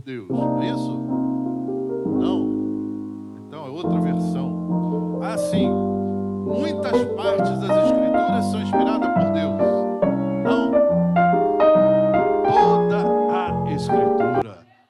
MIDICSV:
0, 0, Header, 1, 2, 480
1, 0, Start_track
1, 0, Tempo, 448096
1, 364, Time_signature, 4, 2, 24, 8
1, 1321, Tempo, 434783
1, 6121, Tempo, 449102
1, 9481, Tempo, 431344
1, 13801, Tempo, 441826
1, 15768, End_track
2, 0, Start_track
2, 0, Title_t, "Grand piano"
2, 0, Program_c, 0, 0
2, 315, Note_on_c, 0, 48, 43
2, 353, Note_on_c, 0, 58, 38
2, 397, Note_on_c, 0, 62, 38
2, 434, Note_on_c, 0, 63, 50
2, 1159, Note_on_c, 0, 60, 33
2, 1167, Note_off_c, 0, 63, 0
2, 1183, Note_on_c, 0, 63, 34
2, 1198, Note_on_c, 0, 65, 37
2, 1551, Note_off_c, 0, 65, 0
2, 1568, Note_on_c, 0, 65, 32
2, 1810, Note_on_c, 0, 67, 38
2, 1901, Note_off_c, 0, 65, 0
2, 2049, Note_on_c, 0, 70, 35
2, 2181, Note_off_c, 0, 67, 0
2, 2226, Note_on_c, 0, 44, 46
2, 2258, Note_off_c, 0, 48, 0
2, 2266, Note_on_c, 0, 51, 38
2, 2277, Note_off_c, 0, 58, 0
2, 2278, Note_off_c, 0, 60, 0
2, 2290, Note_off_c, 0, 63, 0
2, 2300, Note_off_c, 0, 62, 0
2, 2303, Note_on_c, 0, 60, 39
2, 2340, Note_on_c, 0, 66, 44
2, 2381, Note_off_c, 0, 70, 0
2, 4166, Note_off_c, 0, 44, 0
2, 4176, Note_off_c, 0, 51, 0
2, 4187, Note_on_c, 0, 41, 44
2, 4193, Note_on_c, 0, 51, 45
2, 4195, Note_on_c, 0, 57, 41
2, 4197, Note_on_c, 0, 65, 50
2, 4204, Note_off_c, 0, 60, 0
2, 4223, Note_off_c, 0, 66, 0
2, 5116, Note_off_c, 0, 51, 0
2, 5133, Note_on_c, 0, 51, 36
2, 5147, Note_on_c, 0, 53, 34
2, 5164, Note_on_c, 0, 63, 40
2, 5388, Note_on_c, 0, 69, 35
2, 5632, Note_on_c, 0, 72, 36
2, 5726, Note_off_c, 0, 69, 0
2, 5871, Note_on_c, 0, 74, 39
2, 6011, Note_off_c, 0, 72, 0
2, 6061, Note_on_c, 0, 43, 44
2, 6100, Note_on_c, 0, 55, 41
2, 6110, Note_off_c, 0, 51, 0
2, 6117, Note_off_c, 0, 41, 0
2, 6117, Note_off_c, 0, 53, 0
2, 6121, Note_off_c, 0, 57, 0
2, 6122, Note_off_c, 0, 65, 0
2, 6125, Note_off_c, 0, 63, 0
2, 6139, Note_on_c, 0, 59, 36
2, 6182, Note_on_c, 0, 65, 48
2, 6213, Note_off_c, 0, 74, 0
2, 7048, Note_off_c, 0, 55, 0
2, 7064, Note_on_c, 0, 55, 35
2, 7080, Note_on_c, 0, 57, 30
2, 7096, Note_on_c, 0, 62, 38
2, 7402, Note_on_c, 0, 74, 37
2, 7549, Note_off_c, 0, 59, 0
2, 7561, Note_on_c, 0, 71, 58
2, 7565, Note_on_c, 0, 59, 45
2, 7636, Note_off_c, 0, 71, 0
2, 7639, Note_off_c, 0, 59, 0
2, 7656, Note_off_c, 0, 74, 0
2, 7733, Note_on_c, 0, 69, 37
2, 7887, Note_off_c, 0, 62, 0
2, 7889, Note_on_c, 0, 67, 42
2, 7903, Note_on_c, 0, 74, 60
2, 7904, Note_on_c, 0, 62, 45
2, 7983, Note_off_c, 0, 69, 0
2, 8023, Note_off_c, 0, 43, 0
2, 8045, Note_off_c, 0, 55, 0
2, 8045, Note_off_c, 0, 74, 0
2, 8046, Note_off_c, 0, 62, 0
2, 8046, Note_off_c, 0, 65, 0
2, 8048, Note_on_c, 0, 36, 53
2, 8053, Note_off_c, 0, 57, 0
2, 8057, Note_on_c, 0, 77, 60
2, 8062, Note_on_c, 0, 65, 49
2, 8129, Note_off_c, 0, 77, 0
2, 8134, Note_off_c, 0, 65, 0
2, 8140, Note_off_c, 0, 67, 0
2, 8378, Note_on_c, 0, 75, 83
2, 8379, Note_on_c, 0, 63, 49
2, 8467, Note_off_c, 0, 36, 0
2, 8527, Note_off_c, 0, 63, 0
2, 8527, Note_on_c, 0, 58, 41
2, 8538, Note_on_c, 0, 60, 37
2, 8538, Note_on_c, 0, 62, 35
2, 8543, Note_on_c, 0, 63, 46
2, 8856, Note_on_c, 0, 77, 71
2, 8857, Note_on_c, 0, 65, 57
2, 8866, Note_off_c, 0, 58, 0
2, 8868, Note_off_c, 0, 75, 0
2, 8871, Note_off_c, 0, 60, 0
2, 8872, Note_off_c, 0, 62, 0
2, 8874, Note_off_c, 0, 63, 0
2, 9010, Note_on_c, 0, 31, 52
2, 9420, Note_off_c, 0, 31, 0
2, 9439, Note_off_c, 0, 65, 0
2, 9439, Note_off_c, 0, 77, 0
2, 9481, Note_on_c, 0, 58, 38
2, 9484, Note_on_c, 0, 79, 74
2, 9485, Note_on_c, 0, 60, 41
2, 9487, Note_on_c, 0, 62, 37
2, 9489, Note_on_c, 0, 63, 50
2, 9495, Note_on_c, 0, 67, 55
2, 9558, Note_off_c, 0, 79, 0
2, 9568, Note_off_c, 0, 67, 0
2, 9806, Note_on_c, 0, 77, 72
2, 9818, Note_on_c, 0, 65, 53
2, 9827, Note_off_c, 0, 58, 0
2, 9829, Note_off_c, 0, 60, 0
2, 9829, Note_off_c, 0, 62, 0
2, 9831, Note_off_c, 0, 63, 0
2, 9955, Note_off_c, 0, 77, 0
2, 9961, Note_off_c, 0, 65, 0
2, 9961, Note_on_c, 0, 76, 66
2, 9965, Note_on_c, 0, 43, 58
2, 9975, Note_on_c, 0, 64, 50
2, 10384, Note_off_c, 0, 43, 0
2, 10411, Note_off_c, 0, 76, 0
2, 10418, Note_off_c, 0, 64, 0
2, 10445, Note_on_c, 0, 74, 68
2, 10454, Note_on_c, 0, 55, 40
2, 10456, Note_on_c, 0, 62, 55
2, 10462, Note_on_c, 0, 58, 37
2, 10462, Note_on_c, 0, 65, 47
2, 10789, Note_off_c, 0, 55, 0
2, 10793, Note_off_c, 0, 58, 0
2, 10793, Note_off_c, 0, 65, 0
2, 10897, Note_off_c, 0, 62, 0
2, 10924, Note_on_c, 0, 73, 76
2, 10926, Note_on_c, 0, 36, 56
2, 10939, Note_off_c, 0, 74, 0
2, 10940, Note_on_c, 0, 61, 60
2, 11343, Note_off_c, 0, 36, 0
2, 11371, Note_off_c, 0, 73, 0
2, 11379, Note_off_c, 0, 61, 0
2, 11399, Note_on_c, 0, 58, 43
2, 11400, Note_on_c, 0, 70, 63
2, 11401, Note_on_c, 0, 60, 39
2, 11405, Note_on_c, 0, 61, 43
2, 11405, Note_on_c, 0, 64, 49
2, 11705, Note_off_c, 0, 70, 0
2, 11708, Note_on_c, 0, 74, 69
2, 11733, Note_on_c, 0, 62, 59
2, 11743, Note_off_c, 0, 58, 0
2, 11745, Note_off_c, 0, 60, 0
2, 11746, Note_off_c, 0, 61, 0
2, 11747, Note_off_c, 0, 64, 0
2, 11888, Note_on_c, 0, 41, 60
2, 12171, Note_off_c, 0, 74, 0
2, 12184, Note_off_c, 0, 62, 0
2, 12191, Note_on_c, 0, 77, 88
2, 12206, Note_on_c, 0, 65, 63
2, 12310, Note_off_c, 0, 41, 0
2, 12360, Note_off_c, 0, 65, 0
2, 12372, Note_on_c, 0, 56, 42
2, 12372, Note_on_c, 0, 63, 39
2, 12373, Note_on_c, 0, 67, 48
2, 12377, Note_on_c, 0, 65, 37
2, 12679, Note_on_c, 0, 75, 98
2, 12688, Note_off_c, 0, 63, 0
2, 12698, Note_off_c, 0, 77, 0
2, 12704, Note_on_c, 0, 63, 66
2, 12711, Note_off_c, 0, 56, 0
2, 12711, Note_off_c, 0, 67, 0
2, 12713, Note_off_c, 0, 65, 0
2, 12847, Note_on_c, 0, 36, 57
2, 13259, Note_off_c, 0, 36, 0
2, 13269, Note_off_c, 0, 75, 0
2, 13278, Note_on_c, 0, 77, 83
2, 13282, Note_off_c, 0, 63, 0
2, 13298, Note_on_c, 0, 65, 58
2, 13322, Note_on_c, 0, 56, 45
2, 13325, Note_on_c, 0, 63, 43
2, 13331, Note_on_c, 0, 67, 52
2, 13597, Note_off_c, 0, 77, 0
2, 13607, Note_off_c, 0, 65, 0
2, 13621, Note_on_c, 0, 79, 81
2, 13623, Note_off_c, 0, 67, 0
2, 13639, Note_on_c, 0, 67, 59
2, 13658, Note_off_c, 0, 56, 0
2, 13660, Note_off_c, 0, 63, 0
2, 13752, Note_on_c, 0, 80, 85
2, 13777, Note_on_c, 0, 68, 62
2, 13786, Note_off_c, 0, 67, 0
2, 13791, Note_on_c, 0, 34, 59
2, 13793, Note_off_c, 0, 79, 0
2, 14206, Note_off_c, 0, 34, 0
2, 14264, Note_on_c, 0, 56, 41
2, 14267, Note_on_c, 0, 62, 48
2, 14271, Note_on_c, 0, 58, 39
2, 14603, Note_off_c, 0, 56, 0
2, 14605, Note_off_c, 0, 62, 0
2, 14607, Note_off_c, 0, 58, 0
2, 14733, Note_on_c, 0, 29, 56
2, 15158, Note_off_c, 0, 29, 0
2, 15175, Note_off_c, 0, 68, 0
2, 15197, Note_on_c, 0, 79, 75
2, 15215, Note_on_c, 0, 56, 43
2, 15225, Note_on_c, 0, 58, 36
2, 15225, Note_on_c, 0, 67, 60
2, 15231, Note_on_c, 0, 62, 44
2, 15250, Note_off_c, 0, 80, 0
2, 15519, Note_off_c, 0, 79, 0
2, 15531, Note_on_c, 0, 77, 74
2, 15534, Note_off_c, 0, 67, 0
2, 15551, Note_on_c, 0, 65, 58
2, 15568, Note_off_c, 0, 56, 0
2, 15573, Note_off_c, 0, 58, 0
2, 15576, Note_off_c, 0, 62, 0
2, 15688, Note_on_c, 0, 79, 69
2, 15702, Note_off_c, 0, 65, 0
2, 15704, Note_on_c, 0, 39, 51
2, 15704, Note_on_c, 0, 67, 60
2, 15709, Note_off_c, 0, 77, 0
2, 15765, Note_off_c, 0, 79, 0
2, 15768, Note_off_c, 0, 39, 0
2, 15768, Note_off_c, 0, 67, 0
2, 15768, End_track
0, 0, End_of_file